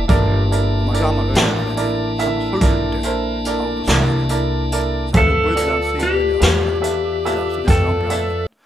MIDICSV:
0, 0, Header, 1, 6, 480
1, 0, Start_track
1, 0, Tempo, 842342
1, 50, Time_signature, 12, 3, 24, 8
1, 4825, End_track
2, 0, Start_track
2, 0, Title_t, "Upright piano"
2, 0, Program_c, 0, 0
2, 46, Note_on_c, 0, 64, 68
2, 47, Note_on_c, 0, 69, 67
2, 50, Note_on_c, 0, 70, 69
2, 51, Note_on_c, 0, 74, 79
2, 228, Note_off_c, 0, 64, 0
2, 228, Note_off_c, 0, 69, 0
2, 230, Note_off_c, 0, 70, 0
2, 230, Note_off_c, 0, 74, 0
2, 292, Note_on_c, 0, 64, 58
2, 294, Note_on_c, 0, 74, 58
2, 295, Note_on_c, 0, 69, 47
2, 296, Note_on_c, 0, 70, 52
2, 471, Note_off_c, 0, 64, 0
2, 472, Note_off_c, 0, 69, 0
2, 472, Note_off_c, 0, 74, 0
2, 473, Note_off_c, 0, 70, 0
2, 530, Note_on_c, 0, 69, 53
2, 532, Note_on_c, 0, 64, 54
2, 533, Note_on_c, 0, 70, 50
2, 536, Note_on_c, 0, 74, 63
2, 710, Note_off_c, 0, 69, 0
2, 711, Note_off_c, 0, 64, 0
2, 711, Note_off_c, 0, 70, 0
2, 713, Note_off_c, 0, 74, 0
2, 774, Note_on_c, 0, 69, 55
2, 776, Note_on_c, 0, 64, 58
2, 776, Note_on_c, 0, 70, 55
2, 776, Note_on_c, 0, 74, 67
2, 952, Note_off_c, 0, 64, 0
2, 952, Note_off_c, 0, 69, 0
2, 953, Note_off_c, 0, 70, 0
2, 953, Note_off_c, 0, 74, 0
2, 1007, Note_on_c, 0, 64, 58
2, 1008, Note_on_c, 0, 69, 52
2, 1010, Note_on_c, 0, 74, 67
2, 1011, Note_on_c, 0, 70, 52
2, 1188, Note_off_c, 0, 64, 0
2, 1189, Note_off_c, 0, 69, 0
2, 1189, Note_off_c, 0, 74, 0
2, 1190, Note_off_c, 0, 70, 0
2, 1247, Note_on_c, 0, 64, 59
2, 1249, Note_on_c, 0, 69, 50
2, 1249, Note_on_c, 0, 76, 67
2, 1250, Note_on_c, 0, 70, 52
2, 1428, Note_off_c, 0, 64, 0
2, 1429, Note_off_c, 0, 69, 0
2, 1429, Note_off_c, 0, 76, 0
2, 1430, Note_off_c, 0, 70, 0
2, 1487, Note_on_c, 0, 64, 59
2, 1491, Note_on_c, 0, 69, 54
2, 1492, Note_on_c, 0, 74, 64
2, 1493, Note_on_c, 0, 70, 55
2, 1668, Note_off_c, 0, 64, 0
2, 1670, Note_off_c, 0, 69, 0
2, 1671, Note_off_c, 0, 70, 0
2, 1671, Note_off_c, 0, 74, 0
2, 1733, Note_on_c, 0, 64, 55
2, 1733, Note_on_c, 0, 69, 54
2, 1736, Note_on_c, 0, 70, 52
2, 1736, Note_on_c, 0, 72, 67
2, 1911, Note_off_c, 0, 64, 0
2, 1911, Note_off_c, 0, 69, 0
2, 1913, Note_off_c, 0, 70, 0
2, 1913, Note_off_c, 0, 72, 0
2, 1973, Note_on_c, 0, 70, 51
2, 1974, Note_on_c, 0, 64, 54
2, 1975, Note_on_c, 0, 74, 62
2, 1976, Note_on_c, 0, 69, 49
2, 2152, Note_off_c, 0, 64, 0
2, 2152, Note_off_c, 0, 70, 0
2, 2153, Note_off_c, 0, 69, 0
2, 2153, Note_off_c, 0, 74, 0
2, 2207, Note_on_c, 0, 74, 62
2, 2208, Note_on_c, 0, 69, 53
2, 2209, Note_on_c, 0, 70, 53
2, 2210, Note_on_c, 0, 64, 58
2, 2388, Note_off_c, 0, 74, 0
2, 2389, Note_off_c, 0, 69, 0
2, 2389, Note_off_c, 0, 70, 0
2, 2390, Note_off_c, 0, 64, 0
2, 2450, Note_on_c, 0, 69, 50
2, 2451, Note_on_c, 0, 70, 54
2, 2452, Note_on_c, 0, 64, 56
2, 2452, Note_on_c, 0, 74, 57
2, 2630, Note_off_c, 0, 69, 0
2, 2630, Note_off_c, 0, 70, 0
2, 2631, Note_off_c, 0, 64, 0
2, 2631, Note_off_c, 0, 74, 0
2, 2693, Note_on_c, 0, 64, 52
2, 2693, Note_on_c, 0, 69, 52
2, 2694, Note_on_c, 0, 70, 51
2, 2694, Note_on_c, 0, 74, 62
2, 2871, Note_off_c, 0, 64, 0
2, 2871, Note_off_c, 0, 69, 0
2, 2872, Note_off_c, 0, 70, 0
2, 2872, Note_off_c, 0, 74, 0
2, 2927, Note_on_c, 0, 69, 57
2, 2930, Note_on_c, 0, 65, 58
2, 2934, Note_on_c, 0, 76, 66
2, 2935, Note_on_c, 0, 71, 54
2, 3109, Note_off_c, 0, 69, 0
2, 3110, Note_off_c, 0, 65, 0
2, 3112, Note_off_c, 0, 71, 0
2, 3112, Note_off_c, 0, 76, 0
2, 3167, Note_on_c, 0, 74, 52
2, 3168, Note_on_c, 0, 65, 46
2, 3168, Note_on_c, 0, 69, 43
2, 3168, Note_on_c, 0, 71, 42
2, 3349, Note_off_c, 0, 65, 0
2, 3349, Note_off_c, 0, 69, 0
2, 3349, Note_off_c, 0, 71, 0
2, 3349, Note_off_c, 0, 74, 0
2, 3407, Note_on_c, 0, 65, 45
2, 3413, Note_on_c, 0, 69, 43
2, 3413, Note_on_c, 0, 71, 43
2, 3413, Note_on_c, 0, 77, 53
2, 3589, Note_off_c, 0, 65, 0
2, 3591, Note_off_c, 0, 69, 0
2, 3592, Note_off_c, 0, 71, 0
2, 3592, Note_off_c, 0, 77, 0
2, 3646, Note_on_c, 0, 65, 51
2, 3647, Note_on_c, 0, 69, 43
2, 3649, Note_on_c, 0, 71, 45
2, 3651, Note_on_c, 0, 77, 54
2, 3828, Note_off_c, 0, 65, 0
2, 3829, Note_off_c, 0, 69, 0
2, 3830, Note_off_c, 0, 71, 0
2, 3831, Note_off_c, 0, 77, 0
2, 3884, Note_on_c, 0, 65, 51
2, 3885, Note_on_c, 0, 69, 44
2, 3886, Note_on_c, 0, 71, 48
2, 3886, Note_on_c, 0, 76, 57
2, 4067, Note_off_c, 0, 65, 0
2, 4068, Note_off_c, 0, 69, 0
2, 4068, Note_off_c, 0, 71, 0
2, 4068, Note_off_c, 0, 76, 0
2, 4131, Note_on_c, 0, 69, 52
2, 4132, Note_on_c, 0, 71, 51
2, 4134, Note_on_c, 0, 65, 58
2, 4134, Note_on_c, 0, 76, 65
2, 4311, Note_off_c, 0, 69, 0
2, 4311, Note_off_c, 0, 71, 0
2, 4312, Note_off_c, 0, 65, 0
2, 4312, Note_off_c, 0, 76, 0
2, 4371, Note_on_c, 0, 65, 50
2, 4371, Note_on_c, 0, 69, 46
2, 4371, Note_on_c, 0, 79, 57
2, 4372, Note_on_c, 0, 71, 46
2, 4551, Note_off_c, 0, 65, 0
2, 4551, Note_off_c, 0, 69, 0
2, 4551, Note_off_c, 0, 71, 0
2, 4551, Note_off_c, 0, 79, 0
2, 4614, Note_on_c, 0, 65, 47
2, 4614, Note_on_c, 0, 71, 47
2, 4616, Note_on_c, 0, 69, 44
2, 4617, Note_on_c, 0, 76, 53
2, 4792, Note_off_c, 0, 65, 0
2, 4793, Note_off_c, 0, 69, 0
2, 4793, Note_off_c, 0, 71, 0
2, 4794, Note_off_c, 0, 76, 0
2, 4825, End_track
3, 0, Start_track
3, 0, Title_t, "Electric slide guitar"
3, 0, Program_c, 1, 29
3, 2947, Note_on_c, 1, 69, 88
3, 3433, Note_off_c, 1, 69, 0
3, 3435, Note_on_c, 1, 67, 82
3, 4386, Note_off_c, 1, 67, 0
3, 4388, Note_on_c, 1, 69, 71
3, 4825, Note_off_c, 1, 69, 0
3, 4825, End_track
4, 0, Start_track
4, 0, Title_t, "Tonewheel organ"
4, 0, Program_c, 2, 16
4, 46, Note_on_c, 2, 81, 60
4, 47, Note_on_c, 2, 64, 59
4, 53, Note_on_c, 2, 58, 58
4, 53, Note_on_c, 2, 62, 62
4, 2905, Note_off_c, 2, 81, 0
4, 2906, Note_off_c, 2, 64, 0
4, 2909, Note_off_c, 2, 58, 0
4, 2909, Note_off_c, 2, 62, 0
4, 2936, Note_on_c, 2, 69, 56
4, 2941, Note_on_c, 2, 54, 54
4, 2943, Note_on_c, 2, 60, 54
4, 2943, Note_on_c, 2, 65, 51
4, 3148, Note_off_c, 2, 69, 0
4, 3155, Note_off_c, 2, 65, 0
4, 3155, Note_on_c, 2, 69, 61
4, 3161, Note_on_c, 2, 59, 57
4, 3161, Note_on_c, 2, 74, 61
4, 3162, Note_on_c, 2, 65, 59
4, 3175, Note_off_c, 2, 54, 0
4, 3176, Note_off_c, 2, 60, 0
4, 4825, Note_off_c, 2, 59, 0
4, 4825, Note_off_c, 2, 65, 0
4, 4825, Note_off_c, 2, 69, 0
4, 4825, Note_off_c, 2, 74, 0
4, 4825, End_track
5, 0, Start_track
5, 0, Title_t, "Upright bass"
5, 0, Program_c, 3, 32
5, 49, Note_on_c, 3, 31, 72
5, 748, Note_off_c, 3, 31, 0
5, 762, Note_on_c, 3, 33, 82
5, 1464, Note_off_c, 3, 33, 0
5, 1490, Note_on_c, 3, 34, 70
5, 2188, Note_off_c, 3, 34, 0
5, 2205, Note_on_c, 3, 36, 73
5, 2906, Note_off_c, 3, 36, 0
5, 2930, Note_on_c, 3, 38, 71
5, 3629, Note_off_c, 3, 38, 0
5, 3654, Note_on_c, 3, 40, 77
5, 4351, Note_off_c, 3, 40, 0
5, 4373, Note_on_c, 3, 41, 69
5, 4825, Note_off_c, 3, 41, 0
5, 4825, End_track
6, 0, Start_track
6, 0, Title_t, "Drums"
6, 52, Note_on_c, 9, 36, 93
6, 54, Note_on_c, 9, 42, 68
6, 109, Note_off_c, 9, 36, 0
6, 111, Note_off_c, 9, 42, 0
6, 297, Note_on_c, 9, 42, 50
6, 354, Note_off_c, 9, 42, 0
6, 537, Note_on_c, 9, 42, 50
6, 594, Note_off_c, 9, 42, 0
6, 770, Note_on_c, 9, 42, 68
6, 777, Note_on_c, 9, 38, 95
6, 827, Note_off_c, 9, 42, 0
6, 834, Note_off_c, 9, 38, 0
6, 1009, Note_on_c, 9, 42, 55
6, 1066, Note_off_c, 9, 42, 0
6, 1249, Note_on_c, 9, 42, 52
6, 1306, Note_off_c, 9, 42, 0
6, 1487, Note_on_c, 9, 42, 75
6, 1489, Note_on_c, 9, 36, 73
6, 1544, Note_off_c, 9, 42, 0
6, 1546, Note_off_c, 9, 36, 0
6, 1727, Note_on_c, 9, 42, 53
6, 1784, Note_off_c, 9, 42, 0
6, 1965, Note_on_c, 9, 42, 52
6, 2022, Note_off_c, 9, 42, 0
6, 2207, Note_on_c, 9, 42, 75
6, 2214, Note_on_c, 9, 38, 93
6, 2264, Note_off_c, 9, 42, 0
6, 2271, Note_off_c, 9, 38, 0
6, 2444, Note_on_c, 9, 42, 56
6, 2501, Note_off_c, 9, 42, 0
6, 2689, Note_on_c, 9, 42, 55
6, 2746, Note_off_c, 9, 42, 0
6, 2927, Note_on_c, 9, 42, 72
6, 2930, Note_on_c, 9, 36, 94
6, 2984, Note_off_c, 9, 42, 0
6, 2987, Note_off_c, 9, 36, 0
6, 3172, Note_on_c, 9, 42, 57
6, 3229, Note_off_c, 9, 42, 0
6, 3415, Note_on_c, 9, 42, 54
6, 3472, Note_off_c, 9, 42, 0
6, 3655, Note_on_c, 9, 42, 70
6, 3661, Note_on_c, 9, 38, 101
6, 3712, Note_off_c, 9, 42, 0
6, 3718, Note_off_c, 9, 38, 0
6, 3896, Note_on_c, 9, 42, 55
6, 3953, Note_off_c, 9, 42, 0
6, 4137, Note_on_c, 9, 42, 53
6, 4194, Note_off_c, 9, 42, 0
6, 4375, Note_on_c, 9, 36, 77
6, 4375, Note_on_c, 9, 42, 67
6, 4432, Note_off_c, 9, 36, 0
6, 4432, Note_off_c, 9, 42, 0
6, 4615, Note_on_c, 9, 42, 54
6, 4672, Note_off_c, 9, 42, 0
6, 4825, End_track
0, 0, End_of_file